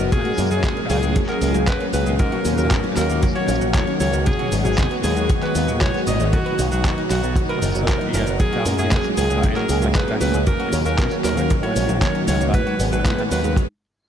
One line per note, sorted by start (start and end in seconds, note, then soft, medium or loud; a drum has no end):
0.00 0.10 F#1 medium
0.00 0.10 B2 medium
0.00 0.10 D#3 medium
0.00 6.29 F#3 medium
0.00 0.10 B3 medium
0.00 0.10 D#4 medium
0.00 0.10 F#4 medium
0.12 0.17 F#3 medium
0.12 2.17 G#3 medium
0.12 4.22 A#3 medium
0.12 4.22 C#4 medium
0.12 0.41 G#4 loud
0.12 2.17 G#4 loud
0.12 kick loud
0.12 closed hi-hat medium
0.12 cabasa soft
0.25 0.33 F#4 medium
0.25 closed hi-hat soft
0.38 0.49 F#2 medium
0.38 0.45 A#3 medium
0.38 open hi-hat loud
0.38 cabasa medium
0.51 0.62 F#2 medium
0.51 0.58 F#3 loud
0.51 0.80 G#4 medium
0.51 cabasa soft
0.64 0.68 G#3 loud
0.64 kick loud
0.64 clap loud
0.64 closed hi-hat medium
0.64 cabasa soft
0.77 0.81 A#3 medium
0.77 closed hi-hat soft
0.90 1.01 C#2 loud
0.90 0.97 F#3 medium
0.90 1.19 G#4 loud
0.90 open hi-hat loud
0.90 cabasa medium
1.03 1.14 C#2 medium
1.03 1.14 G#3 medium
1.03 closed hi-hat soft
1.03 cabasa soft
1.16 1.20 F#3 medium
1.16 kick loud
1.16 closed hi-hat medium
1.16 cabasa soft
1.29 1.36 F#4 medium
1.29 1.58 A#4 medium
1.29 clap soft
1.29 closed hi-hat soft
1.41 1.53 C#2 loud
1.41 1.49 A#3 medium
1.41 open hi-hat loud
1.41 cabasa medium
1.54 1.65 C#2 medium
1.54 1.62 F#3 loud
1.54 closed hi-hat soft
1.54 cabasa soft
1.67 1.72 G#3 loud
1.67 1.87 B4 loud
1.67 kick loud
1.67 clap loud
1.67 closed hi-hat loud
1.67 cabasa soft
1.80 1.85 A#3 medium
1.80 closed hi-hat soft
1.93 2.04 C#2 medium
1.93 2.01 F#3 medium
1.93 2.13 B4 medium
1.93 open hi-hat loud
1.93 cabasa medium
2.06 2.17 C#2 medium
2.06 2.17 G#3 medium
2.06 closed hi-hat soft
2.06 cabasa soft
2.19 8.36 D#3 medium
2.19 2.24 F#3 medium
2.19 8.36 F#4 loud
2.19 2.48 A#4 loud
2.19 kick loud
2.19 closed hi-hat medium
2.19 cabasa soft
2.32 2.39 F#4 medium
2.32 closed hi-hat soft
2.45 2.56 D#2 loud
2.45 2.52 C#4 medium
2.45 open hi-hat loud
2.45 cabasa medium
2.58 2.69 D#2 medium
2.58 2.65 F#3 loud
2.58 2.87 A#4 medium
2.58 closed hi-hat soft
2.58 cabasa soft
2.71 2.75 A#3 loud
2.71 kick loud
2.71 clap loud
2.71 closed hi-hat medium
2.71 cabasa soft
2.84 2.88 C#4 medium
2.84 closed hi-hat soft
2.97 3.08 D#2 loud
2.97 3.04 F#3 medium
2.97 3.26 A#4 loud
2.97 clap medium
2.97 open hi-hat loud
2.97 cabasa medium
3.10 3.21 D#2 medium
3.10 3.21 A#3 medium
3.10 closed hi-hat soft
3.10 cabasa soft
3.23 3.27 F#3 medium
3.23 kick loud
3.23 closed hi-hat medium
3.23 cabasa soft
3.36 3.43 F#4 medium
3.36 3.65 C#5 loud
3.36 closed hi-hat soft
3.48 3.59 A#1 medium
3.48 3.56 C#4 medium
3.48 open hi-hat loud
3.48 cabasa medium
3.61 3.72 A#1 medium
3.61 3.69 F#3 loud
3.61 closed hi-hat soft
3.61 cabasa soft
3.74 3.79 A#3 loud
3.74 3.94 C#5 medium
3.74 kick loud
3.74 clap loud
3.74 closed hi-hat medium
3.74 cabasa soft
3.87 3.92 C#4 medium
3.87 closed hi-hat soft
4.00 4.11 C#2 medium
4.00 4.08 F#3 medium
4.00 4.20 C#5 medium
4.00 open hi-hat loud
4.00 cabasa medium
4.13 4.24 C#2 medium
4.13 4.24 A#3 medium
4.13 closed hi-hat soft
4.13 cabasa soft
4.26 4.31 F#3 medium
4.26 6.31 G#3 medium
4.26 6.31 B3 medium
4.26 4.55 G#4 loud
4.26 kick loud
4.26 closed hi-hat medium
4.26 cabasa soft
4.39 4.46 F#4 medium
4.39 closed hi-hat soft
4.52 4.63 G#1 medium
4.52 4.59 B3 medium
4.52 open hi-hat loud
4.52 cabasa medium
4.65 4.76 G#1 medium
4.65 4.72 F#3 loud
4.65 4.94 G#4 medium
4.65 closed hi-hat soft
4.65 cabasa soft
4.78 4.82 G#3 loud
4.78 kick loud
4.78 clap loud
4.78 closed hi-hat medium
4.78 cabasa soft
4.91 4.95 B3 medium
4.91 closed hi-hat soft
5.04 5.15 D#2 medium
5.04 5.11 F#3 medium
5.04 5.33 G#4 loud
5.04 open hi-hat loud
5.04 cabasa medium
5.17 5.28 D#2 medium
5.17 5.28 G#3 medium
5.17 closed hi-hat soft
5.17 cabasa soft
5.29 5.34 F#3 medium
5.29 kick loud
5.29 closed hi-hat medium
5.29 cabasa soft
5.42 5.50 F#4 medium
5.42 5.72 B4 medium
5.42 clap soft
5.42 closed hi-hat soft
5.55 5.66 D#2 medium
5.55 5.63 B3 medium
5.55 open hi-hat loud
5.55 cabasa medium
5.68 5.79 D#2 medium
5.68 5.76 F#3 loud
5.68 closed hi-hat soft
5.68 cabasa soft
5.81 5.86 G#3 loud
5.81 6.01 C#5 medium
5.81 kick loud
5.81 clap loud
5.81 closed hi-hat medium
5.81 cabasa soft
5.94 5.99 B3 medium
5.94 closed hi-hat soft
6.07 6.18 G#1 medium
6.07 6.14 F#3 medium
6.07 6.26 D#5 medium
6.07 open hi-hat loud
6.07 cabasa medium
6.20 6.31 G#1 medium
6.20 6.31 G#3 medium
6.20 closed hi-hat soft
6.20 cabasa soft
6.33 8.38 B2 medium
6.33 6.37 F#3 medium
6.33 10.43 F#3 medium
6.33 8.38 D#4 medium
6.33 6.62 F#4 loud
6.33 kick loud
6.33 closed hi-hat medium
6.33 cabasa soft
6.46 6.53 B4 medium
6.46 closed hi-hat soft
6.59 6.70 B1 medium
6.59 6.66 D#4 medium
6.59 open hi-hat loud
6.59 cabasa medium
6.72 6.83 B1 medium
6.72 6.79 F#3 loud
6.72 7.01 F#4 medium
6.72 closed hi-hat soft
6.72 cabasa soft
6.84 6.89 B3 loud
6.84 kick loud
6.84 clap loud
6.84 closed hi-hat medium
6.84 cabasa soft
6.98 7.02 D#4 medium
6.98 closed hi-hat soft
7.10 7.21 B1 medium
7.10 7.18 F#3 medium
7.10 7.40 F#4 medium
7.10 clap medium
7.10 open hi-hat loud
7.10 cabasa medium
7.24 7.34 B1 medium
7.24 7.35 B3 medium
7.24 closed hi-hat soft
7.24 cabasa soft
7.36 7.41 F#3 medium
7.36 kick loud
7.36 closed hi-hat medium
7.36 cabasa soft
7.49 7.78 A#4 medium
7.49 7.57 B4 medium
7.49 closed hi-hat soft
7.62 7.73 F#1 medium
7.62 7.70 D#4 medium
7.62 open hi-hat loud
7.62 cabasa medium
7.75 7.86 F#1 medium
7.75 7.83 F#3 loud
7.75 closed hi-hat soft
7.75 cabasa soft
7.88 7.92 B3 loud
7.88 8.07 A#4 medium
7.88 kick loud
7.88 clap loud
7.88 closed hi-hat medium
7.88 cabasa soft
8.01 8.05 D#4 medium
8.01 closed hi-hat soft
8.14 8.25 F#1 loud
8.14 8.21 F#3 medium
8.14 8.33 A#4 loud
8.14 open hi-hat loud
8.14 cabasa medium
8.27 8.38 F#1 medium
8.27 8.38 B3 medium
8.27 closed hi-hat soft
8.27 cabasa soft
8.40 8.44 F#3 medium
8.40 10.45 G#3 medium
8.40 12.50 A#3 medium
8.40 12.50 C#4 medium
8.40 10.45 G#4 medium
8.40 8.69 G#4 loud
8.40 kick loud
8.40 closed hi-hat medium
8.40 cabasa soft
8.53 8.60 F#4 medium
8.53 closed hi-hat soft
8.66 8.77 F#2 loud
8.66 8.73 A#3 medium
8.66 open hi-hat loud
8.66 cabasa medium
8.79 8.90 F#2 medium
8.79 8.86 F#3 loud
8.79 9.08 G#4 loud
8.79 closed hi-hat soft
8.79 cabasa soft
8.91 8.96 G#3 loud
8.91 kick loud
8.91 clap loud
8.91 closed hi-hat medium
8.91 cabasa soft
9.04 9.09 A#3 medium
9.04 closed hi-hat soft
9.17 9.28 C#2 medium
9.17 9.25 F#3 medium
9.17 9.47 G#4 loud
9.17 open hi-hat loud
9.17 cabasa medium
9.30 9.41 C#2 medium
9.30 9.41 G#3 medium
9.30 closed hi-hat soft
9.30 cabasa soft
9.43 9.48 F#3 medium
9.43 kick loud
9.43 closed hi-hat loud
9.43 cabasa soft
9.56 9.64 F#4 medium
9.56 9.85 A#4 loud
9.56 clap soft
9.56 closed hi-hat soft
9.69 9.80 C#2 loud
9.69 9.77 A#3 medium
9.69 open hi-hat loud
9.69 cabasa medium
9.82 9.93 C#2 medium
9.82 9.89 F#3 loud
9.82 cabasa soft
9.95 9.99 G#3 loud
9.95 10.14 B4 medium
9.95 kick loud
9.95 clap loud
9.95 closed hi-hat loud
9.95 cabasa soft
10.08 10.12 A#3 medium
10.08 closed hi-hat soft
10.21 10.32 C#2 medium
10.21 10.28 F#3 medium
10.21 10.40 B4 loud
10.21 open hi-hat loud
10.21 cabasa medium
10.34 10.45 C#2 medium
10.34 10.45 G#3 medium
10.34 closed hi-hat soft
10.34 cabasa soft
10.47 13.69 D#3 medium
10.47 13.69 F#3 medium
10.47 10.51 F#3 medium
10.47 13.69 F#4 medium
10.47 10.76 A#4 loud
10.47 kick loud
10.47 closed hi-hat medium
10.47 cabasa soft
10.60 10.67 F#4 medium
10.60 closed hi-hat soft
10.73 10.83 D#2 medium
10.73 10.80 C#4 medium
10.73 open hi-hat loud
10.73 cabasa medium
10.85 10.96 D#2 medium
10.85 10.93 F#3 loud
10.85 11.15 A#4 loud
10.85 closed hi-hat soft
10.85 cabasa soft
10.98 11.03 A#3 loud
10.98 kick loud
10.98 clap loud
10.98 closed hi-hat loud
10.98 cabasa soft
11.11 11.16 C#4 medium
11.11 closed hi-hat soft
11.24 11.35 D#2 medium
11.24 11.32 F#3 medium
11.24 11.53 A#4 loud
11.24 clap medium
11.24 open hi-hat loud
11.24 cabasa medium
11.37 11.48 D#2 medium
11.37 11.48 A#3 medium
11.37 closed hi-hat soft
11.37 cabasa soft
11.50 11.55 F#3 medium
11.50 kick loud
11.50 closed hi-hat medium
11.50 cabasa soft
11.63 11.70 F#4 medium
11.63 11.92 C#5 medium
11.63 closed hi-hat soft
11.76 11.87 A#1 medium
11.76 11.83 C#4 medium
11.76 open hi-hat loud
11.76 cabasa medium
11.89 12.00 A#1 medium
11.89 11.96 F#3 loud
11.89 closed hi-hat soft
11.89 cabasa soft
12.01 12.06 A#3 loud
12.01 12.21 C#5 medium
12.01 kick loud
12.01 clap loud
12.01 closed hi-hat loud
12.01 cabasa soft
12.15 12.19 C#4 medium
12.15 closed hi-hat soft
12.28 12.39 C#2 medium
12.28 12.35 F#3 medium
12.28 12.47 C#5 medium
12.28 open hi-hat loud
12.28 cabasa medium
12.41 12.52 C#2 medium
12.41 12.52 A#3 medium
12.41 closed hi-hat soft
12.41 cabasa soft
12.54 12.58 F#3 medium
12.54 13.69 G#3 medium
12.54 13.69 B3 medium
12.54 12.83 B4 loud
12.54 kick loud
12.54 closed hi-hat loud
12.54 cabasa soft
12.67 12.74 F#4 medium
12.67 closed hi-hat soft
12.80 12.90 G#1 medium
12.80 12.87 B3 medium
12.80 open hi-hat loud
12.80 cabasa medium
12.93 13.03 G#1 medium
12.93 13.00 F#3 loud
12.93 13.22 B4 loud
12.93 closed hi-hat soft
12.93 cabasa soft
13.05 13.10 G#3 loud
13.05 kick loud
13.05 clap loud
13.05 closed hi-hat loud
13.05 cabasa soft
13.19 13.23 B3 medium
13.19 closed hi-hat soft
13.31 13.42 D#2 medium
13.31 13.39 F#3 medium
13.31 13.60 B4 loud
13.31 open hi-hat loud
13.31 cabasa medium
13.44 13.55 D#2 medium
13.44 13.55 G#3 medium
13.44 closed hi-hat soft
13.44 cabasa soft
13.56 13.62 F#3 medium
13.56 kick loud
13.56 closed hi-hat loud
13.56 cabasa soft